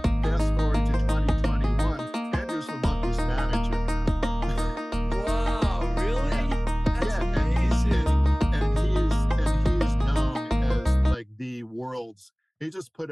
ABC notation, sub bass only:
X:1
M:4/4
L:1/8
Q:"Swing 16ths" 1/4=86
K:Ab
V:1 name="Sub bass" clef=bass
A,,,4- A,,, z3 | E,,,4- E,,, z E,,, F,,, | E,,,4- E,,, B,,,2 D,, | A,,,4- A,,, z A,,, C,, |]